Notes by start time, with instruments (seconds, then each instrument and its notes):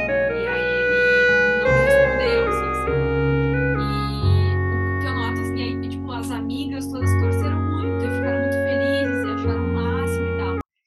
Already playing: harp B1 G#3
0.08 harp D#4, clarinet C#5
0.29 clarinet A#4
0.47 harp G#4, clarinet B4
0.89 harp D#4
1.28 harp G#3
1.65 harp C2, clarinet C5
1.87 clarinet C#5
2.05 harp G#3, clarinet C5
2.26 clarinet A#4
2.47 harp D#4 F#4, clarinet G#4
2.87 harp C#2, clarinet A#4
3.30 harp B3
3.54 clarinet B4
3.75 harp D#4 F4, clarinet G#4
4.21 harp F#1 F#2, clarinet F#4
4.70 harp A#3
5.16 harp C#4
5.62 harp F#4
6.08 harp C#4
6.55 harp A#3
7.00 harp F#2, clarinet F#4
7.22 clarinet A#4
7.42 harp A#3, clarinet G#4
7.83 harp C#4, clarinet A#4
8.04 clarinet B4
8.23 harp F#4, clarinet C#5
8.65 harp C#4
9.04 harp A#3, clarinet B4
9.24 clarinet G#4
9.44 harp F2, clarinet A#4
9.82 harp G#3
10.19 harp C#4
10.57 clarinet G#4, harp G#4